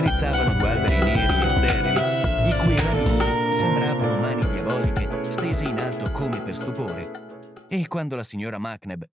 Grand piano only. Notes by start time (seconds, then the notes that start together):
Already playing: C3 C4 E4 B4 D5
0.46 C3 C4 E4 B4 D5
0.73 C3 C4 E4 B4 E5
1.41 C3 C4 E4 B4 D5
1.82 C3 C4 E4 B4 E5
2.23 A#2 A#3 D4 A4 C5
2.64 A#2 A#3 D4 A4 D5
2.92 A#2 A#3 D4 A4 D5
3.59 A#2 A#3 D4 C5 A5
4.00 A#2 A#3 D4 A4 D5
4.41 A3 E4 G#4 B4 C#5
4.68 A3 E4 G#4 B4 C#5
5.09 A3 E4 G#4 B4 C#5
5.50 A3 E4 G#4 B4 E5
5.77 A3 E4 G#4 B4 E5
6.19 A3 E4 G#4 B4 E5
6.59 A3 E4 G#4 B4 C#5
6.86 A3 E4 G#4 B4 E5
7.28 A3 E4 G#4 B4 C#5
7.68 A3 E4 G#4 B4 C#5
7.95 A3 E4 G#4 B4 C#5
8.37 A3 E4 G#4 B4 C#5